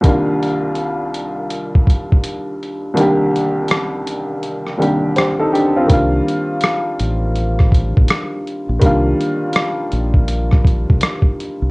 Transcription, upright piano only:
X:1
M:4/4
L:1/16
Q:"Swing 16ths" 1/4=82
K:Cdor
V:1 name="Upright piano"
z16 | z12 [Gc] [EA] [DG] [CF]- | [CF] z12 z3 | z16 |]
V:2 name="Upright piano"
[C,,E,G,B,DF]16 | [C,,E,G,B,DG]8- [C,,E,G,B,DG]2 [C,,E,G,B,DG]6 | [E,G,B,DF]16 | [E,G,B,DF]16 |]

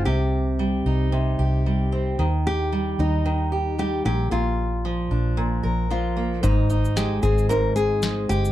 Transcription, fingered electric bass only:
X:1
M:4/4
L:1/8
Q:"Swing 16ths" 1/4=113
K:Ablyd
V:1 name="Fingered electric bass" clef=bass
C,,3 C,,2 C,,3 | E,,3 E,,4 B,,, | B,,,3 B,,,2 B,,,3 | A,,,3 A,,,4 G,,, |]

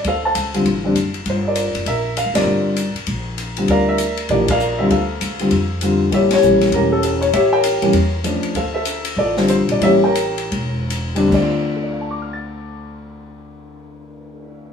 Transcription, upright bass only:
X:1
M:4/4
L:1/8
Q:"Swing" 1/4=197
K:Dm
V:1 name="Upright bass" clef=bass
D,,2 ^C,,2 A,,,2 ^F,,,2 | G,,,3 ^F,,, B,,,2- (3B,,, D,, A,,, | G,,,3 z B,,,4 | D,,4 B,,,4 |
D,,2 ^C,,2 F,,4 | A,,,2 B,,,2 E,,,4 | A,,,3 B,,, E,,3 z | D,,4 A,,,3 B,,, |
A,,,4 E,,,4 | D,,8- | D,,8 |]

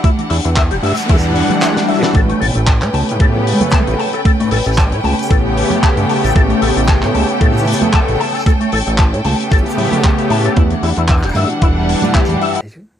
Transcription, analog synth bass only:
X:1
M:4/4
L:1/16
Q:"Swing 16ths" 1/4=114
K:Amix
V:1 name="Analog synth bass" clef=bass
z2 E,, E,,2 E,,, G,, z E,,2 z6 | A,,, z A,,, A,,,2 A,, C,, z A,,2 z3 A,,, z2 | z2 A,,, A,,,2 A,, C,, z A,,,2 z3 G,, z A,,, | A,,, z A,,, A,,,2 A,, C,, z A,,2 z3 A,,, z2 |
z2 A,,, A,,,2 A,, C,, z A,,, z A,, z3 A,, z | E,, z E,, E,,2 E,,, G,, z E,,,2 z3 E,, z2 |]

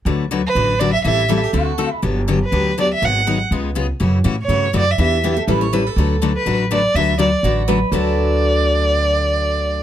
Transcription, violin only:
X:1
M:4/4
L:1/8
Q:"Swing" 1/4=245
K:D
V:1 name="Violin"
z3 B3 d e | e3 z4 z | z3 B3 d e | f3 z4 z |
z3 c3 d e | e3 z4 z | z3 B2 z d2 | e2 d2 z4 |
d8- | d8 |]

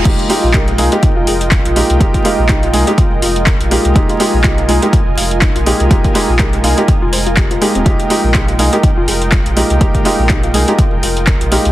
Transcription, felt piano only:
X:1
M:4/4
L:1/16
Q:"Swing 16ths" 1/4=123
K:Fm
V:1 name="Felt piano"
[A,B,EG]2 [A,B,EG] z [A,B,EG] z [A,B,EA] [A,B,EG] z6 [A,B,EG]2 | [A,B,EG]2 [A,B,EG] z [A,B,EG] z [A,B,EA] [A,B,EG] z6 [A,B,EG]2 | [A,B,EG]2 [A,B,EG] z [A,B,EG] z [A,B,EA] [A,B,EG] z6 [A,B,EG]2 | [A,B,EG]2 [A,B,EG] z [A,B,EG] z [A,B,EA] [A,B,EG] z6 [A,B,EG]2 |
[A,B,EG]2 [A,B,EG] z [A,B,EG] z [A,B,EA] [A,B,EG] z6 [A,B,EG]2 | [A,B,EG]2 [A,B,EG] z [A,B,EG] z [A,B,EA] [A,B,EG] z6 [A,B,EG]2 |]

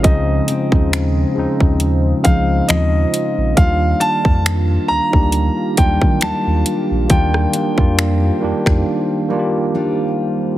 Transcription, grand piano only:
X:1
M:4/4
L:1/8
Q:"Swing 16ths" 1/4=68
K:Ebdor
V:1 name="Grand piano"
e4 z f e2 | f =a2 b2 =g a2 | =g4 z4 |]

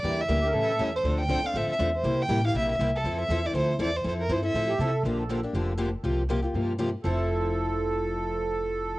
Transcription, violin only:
X:1
M:4/4
L:1/8
Q:"Swing" 1/4=240
K:F
V:1 name="Violin"
d e6 c- | c g2 f e e z c- | c g2 f e e z A- | A e2 d c2 d c |
c B c e4 z | z8 | z8 | z8 |
z8 |]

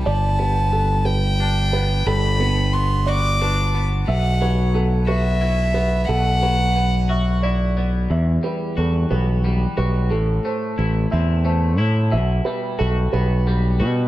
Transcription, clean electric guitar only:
X:1
M:6/8
L:1/8
Q:3/8=60
K:Em
V:1 name="Clean electric guitar"
G, B, B,2 D B, | G, B, B, F D B, | B,, F, B, F E B, | B,, F, B, F E B, |
E,, G, F B, G, F | A,, A, E C A, E | B,, G, F B, G, F |]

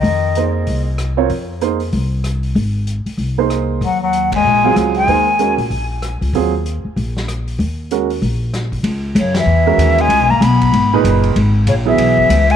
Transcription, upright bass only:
X:1
M:4/4
L:1/8
Q:"Swing" 1/4=191
K:Ebdor
V:1 name="Upright bass" clef=bass
F,,4 C,,4 | F,,4 C,,4 | A,,,3 z C,,4 | E,,4 B,,,2 D,,2 |
E,,3 B,, B,,,3 D,, | E,,3 z B,,,4 | E,,4 B,,,4 | [K:C#dor] C,,2 F,,2 E,,2 D,,2 |
(3C,, B,,, G,,, B,,,2 G,,,2 F,,,2 | G,,,2 A,,,2 B,,,2 C,,2 |]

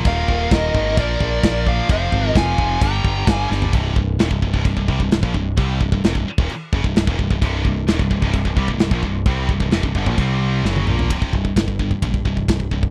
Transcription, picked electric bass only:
X:1
M:4/4
L:1/16
Q:1/4=130
K:Cm
V:1 name="Picked electric bass" clef=bass
E,,,2 E,,,2 E,,,2 A,,,2 B,,,2 B,,,2 B,,,4 | F,,,2 A,,,2 F,,,2 F,,,2 G,,,2 G,,,2 G,,,2 G,,,2 | C,,,2 C,,,2 E,,, C,,, C,,, C,,, C,,, C,,, C,, C,,, C,,, B,,, C,,,2 | C,,2 C,,, C,,, F,,, C,,, z E,,, z2 ^F,,, C,,, C,,, E,,, C,,, C,,, |
C,,,2 C,,,2 E,,, C,,, C,,, C,,, C,,, C,,, C,, C,,, C,,, B,,, C,,,2 | C,,2 C,,, C,,, F,,, C,,, G,,, B,,, C,,4 ^F,,,2 B,,,2 | C,,,2 C,,,2 G,,,4 B,,,2 C,,,2 C,,,2 C,,,2 |]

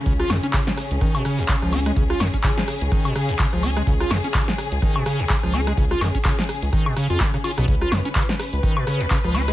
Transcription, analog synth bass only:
X:1
M:4/4
L:1/16
Q:"Swing 16ths" 1/4=126
K:Dbmix
V:1 name="Analog synth bass" clef=bass
D,, z G,, z4 D,, z4 z D,,3 | D,, z G,, z4 D,, z4 z D,,3 | D,, z G,, z4 D,, z4 z D,,3 | D,, z G,, z4 D,, z3 F,, z3 C,, |
D,, z G,, z4 D,, z4 z D,,3 |]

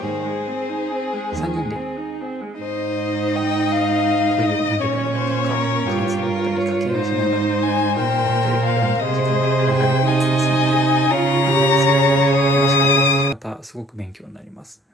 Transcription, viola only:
X:1
M:6/8
L:1/16
Q:3/8=55
K:Ab
V:1 name="Viola"
E, A, C E C A, E, A, C E C A, | E12 | D6 F6 | E6 B6 |
A6 E6 | F2 G2 A8 |]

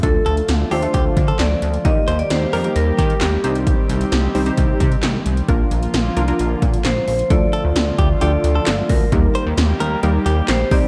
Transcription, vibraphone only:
X:1
M:4/4
L:1/16
Q:1/4=132
K:Dphr
V:1 name="Vibraphone"
A4 z2 c6 d4 | e3 d c4 B4 G3 z | z16 | z12 c2 c2 |
d8 d6 B2- | B2 z8 z2 c2 d2 |]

